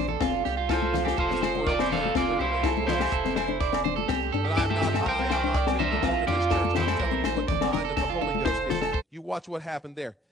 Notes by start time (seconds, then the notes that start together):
Already playing: A#1 D4
0.08 A4, low conga
0.20 F1 C4 F4, kick, snare, low agogo
0.45 C2 D4 G4, snare
0.57 F4
0.69 E4 F4 A4, kick, snare, low agogo
0.73 C5
0.82 high conga
0.94 F4, snare, low conga
1.05 G4, snare, high conga, low agogo
1.17 F1 F4 A4 C5, kick
1.31 C4, snare
1.42 C5, snare, high conga, low agogo
1.55 D4
1.67 F4 D5, kick, snare
1.79 C4 E4 C5, snare, low agogo
1.90 D4 A4 C5 F5, snare, low conga
2.03 A4, high conga
2.15 F1 C4 F4 D5, kick, snare, low agogo
2.39 C2 D4 E4 G4 C5
2.52 F4
2.63 E4 A4, kick, snare, low agogo
2.77 high conga
2.87 E4 F4 C5, snare, low conga
3.00 G4, snare, high conga, low agogo
3.12 F1 A4, kick
3.25 C4, snare
3.36 C5, snare, high conga, low agogo
3.48 D4
3.60 D5, kick, snare
3.72 C4, snare, low agogo
3.84 D4 C5, low conga
3.96 A4, high conga
4.08 C2 C4 G4, kick, snare, low agogo
4.32 G2 D4 A4
4.44 G4
4.57 E4 G4 A4 D5, kick, snare, low agogo
4.70 G4 E5, high conga
4.82 F4 G4, snare, low conga
4.94 A4, snare, high conga, low agogo
5.06 C2 A#4 C5 G5, kick
5.19 C4
5.30 A#4 C5 G5, snare, high conga, low agogo
5.44 D4
5.54 D5, kick, snare
5.67 C4, snare, low agogo
5.79 D4 A#4 C5 E5, low conga
5.91 A4, high conga
6.02 A#1 C4 F4, kick, snare, low agogo
6.27 F2 D4 F4 G4 D5, snare, low conga
6.39 F4
6.51 E4 A4, kick, snare, low agogo
6.65 high conga
6.75 E4 F4 G4 C5, snare, low conga
6.87 A4, snare, high conga, low agogo
6.99 A#1 A#4, kick
7.11 C4
7.23 A1 C5, snare, high conga, low agogo
7.37 D4
7.48 G1 D5, kick, snare, low conga
7.61 C4, snare, high conga, low agogo
7.73 F1 D4 A#4, snare, low conga
7.85 A4
7.97 F1 A4, muted steel-string acoustic guitar stroke, kick, snare, low agogo
8.10 F4
8.21 F1 D4 A4
8.35 high conga
8.45 E4 C5, kick, snare, low agogo
8.70 F4 A4 C5, snare, high conga, low conga
8.81 A4, snare, low agogo
8.93 C5, kick